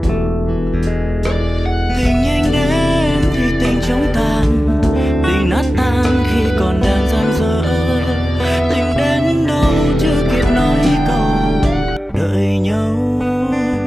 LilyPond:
<<
  \new Staff \with { instrumentName = "Lead electric guitar" } { \time 6/8 \key e \minor \tempo 4. = 50 r4. d''8 fis''8 e''8 | d''2~ d''8 r8 | r4. b'8 b'8 d''8 | b'8 d''8 d''8 e''4 r8 |
r8 d''8 e''8 g''4 fis''8 | }
  \new Staff \with { instrumentName = "Tine electric piano" } { \time 6/8 \key e \minor <e b d' fis' g' a'>2. | <e b d' fis' g' a'>2. | <c' d' e' fis' ais' b'>2. | <d c' e' fis' b'>2. |
<e b d' e' g' a'>2. | }
  \new Staff \with { instrumentName = "Horn section" } { \time 6/8 \key e \minor r2. | r2. | r2. | r2. |
r4 <a b d'>4. r8 | }
  \new Staff \with { instrumentName = "Analog synth bass" } { \clef bass \time 6/8 \key e \minor e,,2~ e,,8 dis,,8 | e,,2 fis,,8 cis,8 | d,2~ d,8 cis,8 | r2. |
e,,2~ e,,8 dis,,8 | }
  \new DrumStaff \with { instrumentName = "Drums" } \drummode { \time 6/8 <hh bd>4 hh8 <hh ss>4 <hh bd>8 | hh4 <hh bd>8 <hh ss>4 <hh bd>8 | <hh bd>4 hh8 <hh ss>4 <hh bd>8 | r4. r4. |
<cymc bd>4 <hh bd>8 <hh sn>4 <hh bd>8 | }
>>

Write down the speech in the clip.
Tình nhanh đến thì tình chóng tàn. Mấy nói câu đợi nhau.